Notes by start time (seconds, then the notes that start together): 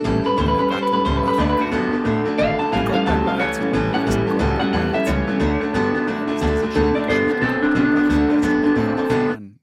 0.04 A1 A2 E3 G3 C#4 G4 A4
0.24 G3 C#4 G4 A4 B4
0.37 D2 A2 E3 G3 C#4 G4 A4 C5
0.48 B4
0.58 G3 C#4 G4 A4 B4
0.70 C#2 G3 C#4 G4 A4 C5
0.83 B4
0.91 C#2 G3 C#4 G4 A4 B4
1.05 C#2 A2 E3 G3 C#4 G4 A4 C5
1.17 B4
1.25 G3 C#4 G4 A4 B4, muted upright bass stroke
1.38 D2 D3 A3 D4 F#4 A4 D5
1.50 B4
1.58 D3 A3 D4 F#4 A4
1.71 F#2 D3 A3 B3 D4 F#4 A4
1.92 D3 B3 D4 F#4 A4, muted upright bass stroke
2.04 A2 D3 A3 D4 F#4 A4
2.25 D3 A3 D4 F#4 A4
2.38 G#1 D3 A3 D4 F#4 A4 F5
2.59 D3 A3 D4 F#4 A4 A5, muted upright bass stroke
2.72 A1 A2 E3 G3 C#4 G4 A4 F5
2.92 A2 E3 G3 C#4 G4 A4 F5
3.06 D2 A2 E3 F#3 G3 C#4 G4 A4 A5
3.26 A2 F#3 G3 C#4 G4 A4 F5
3.39 C#2 A2 E3 G3 C#4 G4 A4 C#5
3.59 C#2 A2 E3 G3 C#4 G4 A4
3.73 A1 A2 E3 G3 C#4 G4 A4
3.93 A2 E3 G3 C#4 G4 A4 F#5
4.06 A1 A2 E3 G3 C#4 G4 A4
4.27 A2 E3 G3 C#4 G4 A4
4.39 C#2 A2 E3 F#3 G3 C#4 G4 A4
4.60 A2 F#3 G3 C#4 G4 A4 F#5, muted upright bass stroke
4.73 E2 A2 E3 G3 C#4 G4 A4 F#5
4.93 A2 E3 G3 C#4 G4 A4 E5
5.06 C#2 A2 E3 G3 C#4 G4 A4 C#5
5.27 A2 E3 G3 C#4 G4 A4
5.39 D2 D3 A3 D4 F#4 A4
5.60 D3 A3 D4 F#4 A4
5.73 G2 D3 A3 B3 D4 F#4 A4
5.94 D3 B3 D4 F#4 A4, muted upright bass stroke
6.07 F#2 D3 A3 D4 F#4 A4
6.27 F#2 D3 A3 D4 F#4 A4
6.41 D2 D3 A3 D4 F#4 A4
6.62 D3 A3 D4 F#4 A4
6.74 D2 D3 A3 D4 F#4 A4
6.95 D3 A3 D4 F#4 A4 D5
7.08 G2 D3 A3 B3 D4 F#4 A4 C5
7.29 D3 B3 D4 F#4 A4, muted upright bass stroke
7.41 B2 D3 A3 C4 D4 F#4 A4
7.62 D3 C4 D4 F#4 A4, muted upright bass stroke
7.75 B2 D3 A3 B3 D4 F#4 A4
7.95 D3 B3 D4 F#4 A4, muted upright bass stroke
8.08 D2 D3 A3 D4 F#4 A4
8.28 D3 A3 D4 F#4 A4
8.41 F#2 D3 A3 B3 D4 F#4 A4
8.63 D3 B3 D4 F#4 A4
8.75 A2 D3 A3 C4 D4 F#4 A4
8.96 D3 C4 D4 F#4 A4, muted upright bass stroke
9.09 B2 D3 A3 B3 D4 F#4 A4
9.30 D3 B3 D4 F#4 A4, muted upright bass stroke